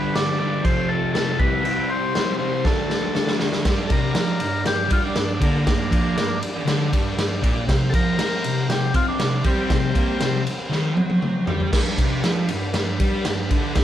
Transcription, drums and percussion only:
0.15 snare, crash
0.65 kick, crash
1.15 snare, crash
1.40 kick
1.65 crash
2.15 snare, crash
2.65 kick, snare
2.90 snare
3.15 snare
3.27 snare
3.40 snare
3.53 snare
3.65 kick, snare, ride
3.90 kick, ride
4.15 snare, ride
4.40 ride
4.65 snare, ride
4.90 kick, ride
5.16 snare, ride
5.42 kick, ride
5.67 kick, snare, ride
5.92 kick, ride
6.18 snare, ride
6.43 ride
6.67 snare, ride
6.93 kick, ride
7.18 snare, ride
7.44 kick, ride
7.69 kick, snare, ride
7.94 kick, ride
8.19 snare, ride
8.44 ride
8.70 snare, ride
8.94 kick, ride
9.20 snare, ride
9.44 kick, ride
9.70 kick, snare, ride
9.95 kick, ride
10.20 snare, ride
10.47 ride
10.72 snare
10.97 high tom
11.10 high tom
11.22 mid tom
11.47 floor tom
11.60 floor tom
11.73 kick, snare, crash
11.98 kick, ride
12.24 snare, ride
12.49 ride
12.74 snare, ride
13.00 kick, ride
13.25 snare, ride
13.51 kick, ride
13.75 kick, snare, ride

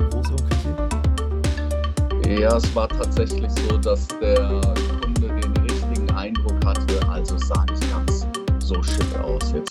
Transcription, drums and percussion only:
0.11 closed hi-hat
0.25 high woodblock
0.38 closed hi-hat
0.51 kick, snare, high woodblock
0.91 closed hi-hat, high woodblock
1.04 kick
1.18 closed hi-hat, high woodblock
1.44 kick, snare, closed hi-hat
1.57 high woodblock
1.71 closed hi-hat
1.84 high woodblock
1.97 kick, closed hi-hat
2.11 high woodblock
2.24 kick, closed hi-hat
2.37 high woodblock
2.50 closed hi-hat
2.64 kick, snare
2.90 high woodblock
3.03 closed hi-hat
3.17 kick
3.30 closed hi-hat
3.56 snare, closed hi-hat
3.70 kick, high woodblock
3.83 closed hi-hat
4.10 closed hi-hat, high woodblock
4.36 closed hi-hat, high woodblock
4.63 kick, closed hi-hat
4.76 snare, high woodblock
4.81 high woodblock
4.85 high woodblock
4.89 high woodblock
4.94 high woodblock
4.98 high woodblock
5.03 high woodblock
5.16 kick, closed hi-hat
5.42 closed hi-hat, high woodblock
5.56 kick
5.69 snare, closed hi-hat, high woodblock
5.95 closed hi-hat
6.09 kick, high woodblock
6.35 high woodblock
6.49 closed hi-hat
6.62 kick
6.75 closed hi-hat, high woodblock
6.88 snare
7.02 kick, high woodblock
7.28 closed hi-hat
7.42 high woodblock
7.55 kick, closed hi-hat
7.68 high woodblock
7.81 snare, closed hi-hat
8.08 kick, closed hi-hat, high woodblock
8.34 closed hi-hat, high woodblock
8.48 kick
8.61 closed hi-hat
8.74 high woodblock
8.88 closed hi-hat
8.91 closed hi-hat
8.94 closed hi-hat
8.98 kick, snare, closed hi-hat, high woodblock
9.04 closed hi-hat
9.07 closed hi-hat
9.11 closed hi-hat
9.41 closed hi-hat, high woodblock

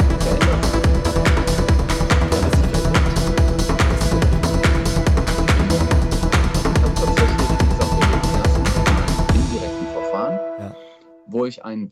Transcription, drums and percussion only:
0.10 closed hi-hat, tambourine, high bongo
0.20 open hi-hat, tambourine
0.31 closed hi-hat, tambourine, high bongo
0.42 kick, clap, closed hi-hat, tambourine
0.52 closed hi-hat, tambourine
0.63 open hi-hat, tambourine, high bongo
0.73 closed hi-hat, tambourine
0.84 kick, closed hi-hat, tambourine, high bongo
0.94 closed hi-hat, tambourine
1.05 open hi-hat, tambourine, high bongo
1.16 closed hi-hat, tambourine
1.26 kick, clap, closed hi-hat, tambourine
1.36 closed hi-hat, tambourine, high bongo
1.47 open hi-hat, tambourine
1.58 closed hi-hat, tambourine, high bongo
1.68 kick, closed hi-hat, tambourine
1.78 closed hi-hat, tambourine, high bongo
1.90 clap, open hi-hat, tambourine
2.00 closed hi-hat, tambourine
2.11 kick, clap, closed hi-hat, tambourine, high bongo
2.20 closed hi-hat, tambourine
2.32 open hi-hat, tambourine, high bongo
2.42 closed hi-hat, tambourine
2.53 kick, closed hi-hat, tambourine
2.64 closed hi-hat, tambourine, high bongo
2.74 open hi-hat, tambourine
2.84 closed hi-hat, tambourine
2.95 kick, clap, closed hi-hat, tambourine, high bongo
3.06 closed hi-hat, tambourine
3.16 open hi-hat, tambourine, high bongo
3.26 closed hi-hat, tambourine
3.37 kick, closed hi-hat, tambourine, high bongo
3.48 closed hi-hat, tambourine
3.59 open hi-hat, tambourine
3.69 closed hi-hat, tambourine, high bongo
3.80 kick, clap, closed hi-hat, tambourine
3.90 closed hi-hat, tambourine, high bongo
4.01 open hi-hat, tambourine
4.11 closed hi-hat, tambourine, high bongo
4.22 kick, closed hi-hat, tambourine
4.32 closed hi-hat, tambourine
4.43 open hi-hat, tambourine, high bongo
4.54 closed hi-hat, tambourine
4.64 kick, clap, closed hi-hat, tambourine, high bongo
4.75 closed hi-hat, tambourine
4.85 open hi-hat, tambourine, high bongo
4.96 closed hi-hat, tambourine
5.06 kick, closed hi-hat, tambourine
5.17 closed hi-hat, tambourine, high bongo
5.27 clap, open hi-hat, tambourine
5.38 closed hi-hat, tambourine, high bongo
5.49 kick, clap, closed hi-hat, tambourine
5.59 closed hi-hat, tambourine, high bongo
5.70 open hi-hat, tambourine
5.80 closed hi-hat, tambourine
5.91 kick, closed hi-hat, tambourine, high bongo
6.02 closed hi-hat, tambourine
6.11 open hi-hat, tambourine, high bongo
6.22 closed hi-hat, tambourine
6.33 kick, clap, closed hi-hat, tambourine, high bongo
6.44 closed hi-hat, tambourine
6.54 open hi-hat, tambourine
6.65 closed hi-hat, tambourine, high bongo
6.76 kick, closed hi-hat, tambourine
6.86 closed hi-hat, tambourine, high bongo
6.96 open hi-hat, tambourine
7.07 closed hi-hat, tambourine, high bongo
7.18 kick, clap, closed hi-hat, tambourine
7.28 closed hi-hat, tambourine
7.38 open hi-hat, tambourine, high bongo
7.49 closed hi-hat, tambourine
7.59 kick, closed hi-hat, tambourine, high bongo
7.70 closed hi-hat, tambourine
7.81 open hi-hat, tambourine, high bongo
7.92 closed hi-hat, tambourine
8.02 kick, clap, closed hi-hat, tambourine
8.13 closed hi-hat, tambourine, high bongo
8.23 open hi-hat, tambourine
8.34 tambourine, high bongo
8.45 kick, closed hi-hat, tambourine
8.55 closed hi-hat, tambourine, high bongo
8.66 clap, open hi-hat, tambourine
8.76 closed hi-hat, tambourine
8.87 kick, clap, closed hi-hat, tambourine, high bongo
8.97 closed hi-hat, tambourine
9.08 open hi-hat, tambourine, high bongo
9.18 closed hi-hat, tambourine
9.29 kick, crash

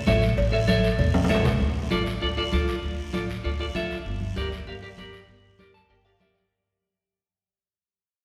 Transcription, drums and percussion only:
0.07 high conga, low conga, low timbale, short guiro
0.22 short guiro
0.37 cowbell, long guiro
0.68 high conga, short guiro
0.84 short guiro
0.99 cowbell, low conga, long guiro
1.14 high conga, high timbale
1.24 high timbale
1.29 low conga, short guiro
1.35 low timbale
1.45 low conga, low timbale, short guiro
1.60 long guiro
1.91 high conga, short guiro
2.06 short guiro
2.22 long guiro
2.52 high conga, short guiro
2.68 short guiro
2.83 long guiro
3.14 high conga, short guiro
3.30 short guiro
3.45 long guiro
3.75 high conga, short guiro
3.91 short guiro
4.06 long guiro
4.21 high conga
4.36 high conga, short guiro
4.52 short guiro
4.67 long guiro
4.98 high conga, short guiro
5.13 short guiro
5.29 long guiro
5.59 high conga, short guiro
5.75 short guiro
5.90 long guiro
6.20 high conga, short guiro
6.35 short guiro

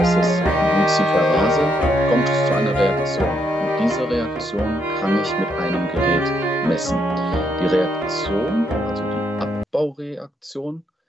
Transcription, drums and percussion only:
0.01 frame drum
0.23 frame drum
0.45 frame drum
1.14 frame drum
1.37 frame drum
1.60 frame drum
1.83 frame drum
2.51 frame drum
2.74 frame drum
2.97 frame drum
3.20 frame drum
3.90 frame drum
4.13 frame drum
4.36 frame drum
4.59 frame drum
5.28 frame drum
5.50 frame drum
5.73 frame drum
5.96 frame drum
6.65 frame drum
6.89 frame drum
7.10 frame drum
7.33 frame drum
8.02 frame drum
8.26 frame drum
8.48 frame drum
8.71 frame drum
9.39 frame drum

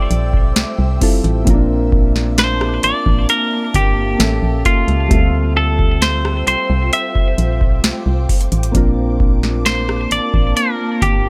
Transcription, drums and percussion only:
0.11 closed hi-hat
0.34 kick
0.56 snare, closed hi-hat
1.01 kick, closed hi-hat, open hi-hat
1.24 closed hi-hat
1.47 kick, closed hi-hat
1.92 kick
2.16 snare
2.38 snare, closed hi-hat
2.61 cross-stick
2.83 closed hi-hat
3.06 kick
3.29 closed hi-hat
3.74 kick, closed hi-hat
4.20 snare, closed hi-hat
4.65 kick, closed hi-hat
4.88 closed hi-hat
5.11 kick, closed hi-hat
5.79 kick
6.02 snare, closed hi-hat
6.25 cross-stick
6.47 closed hi-hat
6.93 closed hi-hat
7.15 kick
7.38 closed hi-hat
7.61 kick
7.84 snare, closed hi-hat
8.29 kick, closed hi-hat, open hi-hat
8.41 closed hi-hat
8.52 closed hi-hat
8.63 closed hi-hat
8.75 kick, closed hi-hat
9.20 kick
9.43 snare
9.66 snare, closed hi-hat
9.89 cross-stick
10.11 closed hi-hat
10.34 kick
10.57 closed hi-hat
11.02 kick, closed hi-hat

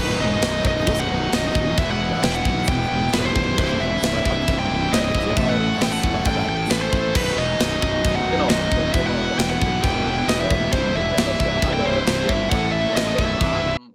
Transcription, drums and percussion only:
0.42 snare, china
0.65 kick
0.87 kick, china
1.32 snare, china
1.55 kick
1.78 kick, china
2.23 snare, china
2.45 kick
2.67 kick, china
3.13 snare, china
3.36 kick
3.58 kick, china
4.03 snare, china
4.25 kick
4.48 kick, china
4.93 snare, china
5.15 kick
5.37 kick, china
5.81 snare, china
6.03 kick
6.25 kick, china
6.70 snare, china
6.93 kick
7.15 kick, crash, china
7.60 snare, china
7.82 kick
8.05 kick, china
8.49 snare, china
8.72 kick
8.94 kick, china
9.39 snare, china
9.62 kick
9.84 kick, china
10.28 snare, china
10.50 kick
10.72 kick, china
11.17 snare, china
11.40 kick
11.62 kick, china
12.07 snare, china
12.29 kick
12.51 kick, china
12.96 snare, china
13.18 kick
13.41 kick, china

